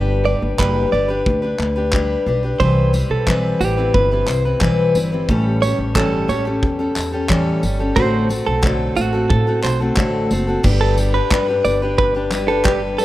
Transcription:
Already playing: G1 G3 D4 G4 B4
0.25 G3 D4 G4 B4 D5
0.42 G1
0.59 F#1 G3 D4 G4 B4, kick, clap
0.92 G1 G3 D4 G4 B4 D5
1.08 D4 G4 B4
1.26 D2, kick
1.42 D4 G4 B4
1.59 D2, clap
1.76 D4 G4 B4
1.93 G3 D4 G4 B4, kick, clap
2.26 B1 G3 D4 G4 B4
2.43 D4 G4 B4
2.60 C2 C3 E3 G3 C4 E4 B4 C5, kick
2.93 G3 C4 E4 B4, tambourine
3.10 B1 A4
3.27 E3 G3 C4 E4 B4, kick, clap
3.60 A1 C4 E4 G4 B4, tambourine
3.77 G3 C4 E4 B4
3.94 G1 B4, kick
4.11 G3 C4 E4 B4
4.27 C2 C5, clap, tambourine
4.45 G3 C4 E4 B4
4.61 B1 E3 G3 C4 E4 B4, kick, clap
4.95 G1 G3 C4 E4 B4, tambourine
5.12 G3 C4 E4 B4
5.29 A1 A2 E3 G3 C#4 G4 A4, kick
5.62 G3 C#4 G4 A4 C#5, tambourine
5.79 A1
5.95 G1 A2 E3 G3 C#4 G4 A4, kick, clap
6.28 A1 G3 C#4 G4 A4 C#5, tambourine
6.45 G3 C#4 G4 A4
6.63 E2, kick
6.79 G3 C#4 G4 A4
6.96 E2, clap, tambourine
7.12 G3 C#4 G4 A4
7.29 A2 E3 G3 C#4 G4 A4, kick, clap
7.63 G1 G3 C#4 G4 A4, tambourine
7.79 G3 C#4 G4 A4
7.96 A1 A2 D3 A3 C4 F#4 A4 C5, kick
8.29 A3 C4 F#4 A4, tambourine
8.47 B1 A4
8.62 A2 D3 A3 C4 F#4 A4, kick, clap
8.95 A1 A3 C4 F#4 A4, tambourine
9.13 A3 C4 F#4 A4
9.30 A2 A4, kick
9.47 A3 C4 F#4 A4
9.63 B1 C5, clap, tambourine
9.80 A3 C4 F#4 A4
9.97 A1 A2 D3 A3 C4 F#4 A4, kick, clap
10.31 F#1 A3 C4 F#4 A4, tambourine
10.47 A3 C4 F#4 A4
10.63 G1 G3 D4 G4 B4, kick, crash
10.81 A4
10.97 G3 D4 G4 B4, tambourine
11.14 D4 G4 B4
11.31 G2 G3 D4 G4 B4, kick, clap
11.48 D4 G4 B4
11.65 G1 D5, tambourine
11.82 D4 G4 B4
11.98 B4, kick
12.14 D4 G4 B4
12.31 G3 D4 G4 B4, clap, tambourine
12.48 D4 G4 A4 B4
12.64 G3 D4 G4 B4, kick, clap
12.98 G3 D4 G4 A4 B4, tambourine

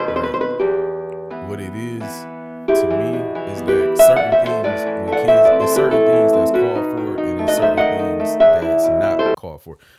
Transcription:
Already playing: B2 D#3 C4
0.08 B4
0.16 C5
0.23 B4
0.34 C5
0.41 B4
0.59 E2 G4
1.30 E3 B3
2.00 E3 B3
2.68 E2 E4 G4
2.90 E3
3.13 B2
3.35 E3
3.57 B3
3.68 G4 B4
3.79 E3
3.99 B2 B4 E5
4.16 D5 F#5
4.23 E3
4.32 C5 E5
4.44 B3 C5
4.48 A4
4.64 A2 B4 D5
4.86 E3
5.07 A3
5.12 D5 F#5
5.28 E3 C5 E5
5.45 B4 D5
5.51 C4
5.60 A4 C5
5.72 E3
5.76 G4 B4
5.91 A3 E4 A4
6.12 E3
6.33 C4
6.54 B2 F#4 B4
6.75 D#4
6.97 D#3
7.18 D#4
7.39 A3
7.48 B4 D#5
7.57 D#4
7.62 C5 E5
7.77 D#3 D#5 F#5
7.99 D#4
8.20 A3
8.40 E2 B4 E5
8.62 E4
8.83 B2
9.03 E4
9.19 A4 C5
9.25 G3

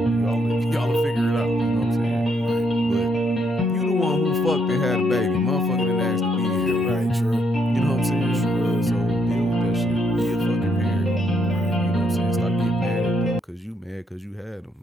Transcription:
Already playing: A#3 D4 A#4
0.06 A#2
0.28 D4
0.50 A#4
0.72 A#3
0.94 A#4
1.16 A#3
1.38 D4
1.60 A#3
1.82 A#2
2.04 D4
2.26 A#4
2.48 A#3
2.70 A#4
2.92 A#3
3.14 D4
3.36 A#3
3.59 F#3
3.81 F#4
4.03 A#4
4.25 C#4
4.47 G#4
4.58 A#4
4.69 C#4
4.91 F#4
5.13 C#4
5.34 F#3
5.57 F#4
5.79 A#4
6.00 C#4
6.22 G#4
6.33 A#4
6.45 C#4
6.66 F#4
6.88 A#2
7.10 A#2
7.32 A#3
7.54 D4
7.77 F3
7.98 D4
8.21 F3
8.43 A#3
8.65 F3
8.87 A#2
9.09 A#3
9.31 D4
9.52 F3
9.74 D4
9.96 F3
10.18 A#3
10.40 F3
10.62 G2
10.84 A#3
11.06 C4
11.17 D4
11.28 F3
11.50 D4
11.72 F3
11.94 A#3
12.16 F3
12.38 A#2
12.60 A#3
12.82 C4
13.04 F3
13.26 C4

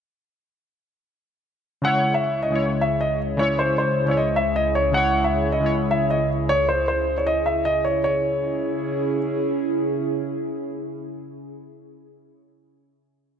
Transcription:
1.82 C#2 C#3 G#3 E4 G#4 F#5
1.87 C#5
2.14 E5
2.43 D#5
2.50 C#3 G#3 E4
2.55 C#5
2.81 E5
3.01 D#5
3.37 C#3 G#3 E4 C#5
3.42 C#5
3.59 C5
3.78 C5
4.06 C#3 G#3 E4 C#5
4.11 C#5
4.17 D#5
4.36 E5
4.56 D#5
4.75 C#5
4.92 C#3 G#3 E4 F#5
4.97 C#5
5.24 E5
5.52 D#5
5.61 C#3 G#3 E4
5.66 C#5
5.91 E5
6.10 D#5
6.49 C#5
6.69 C5
6.88 C5
7.18 C#5
7.27 D#5
7.46 E5
7.65 D#5
7.85 C#5
8.04 C#3 C#4 E4 G#4 C#5

